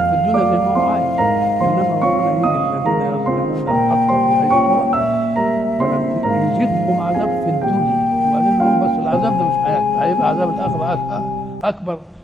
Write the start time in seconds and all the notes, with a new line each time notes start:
Already playing: F2 F5 F6
0.34 A3 D5 D6
0.75 C4 E4 C5 C6
1.18 G#2 A#4 A#5
1.60 F3 C5 C6
2.02 C4 F4 C#5 C#6
2.43 C4 F4 D#5 D#6
2.86 G#3 A#4 A#5
3.26 C4 F4 C5 C6
3.67 A#2 A#4 G5 A#5
4.08 G3 C5 C6
4.50 C#4 F4 C#5 C#6
4.93 A#2 E5 E6
5.36 G3 A#4 A#5
5.80 C4 E4 C5 C6
6.23 G#2 A#4 A#5
6.28 F5
6.70 F3
7.14 C4 F4 G#4 G#5
7.62 A#2 G4 G5
8.11 A#3
8.60 A#3 C#4 F4 F5
9.12 C3 C4 C5 G#5
9.66 G#3
10.17 G#3 C4
10.66 C3
11.17 G3